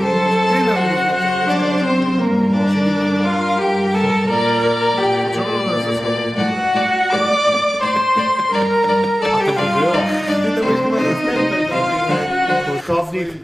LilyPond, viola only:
\new Staff \with { instrumentName = "Viola" } { \time 3/4 \key g \minor \tempo 4 = 85 a'4 fis'8 fis'8 d'8 c'8 | bes8 d'4 f'8 g'8 a'8 | bes'4 g'8 r4. | fis'4 d''4 c''4 |
bes'4 a'16 g'16 f'8 ees'8 d'8 | c'8 ees'4 f'8 fis'4 | }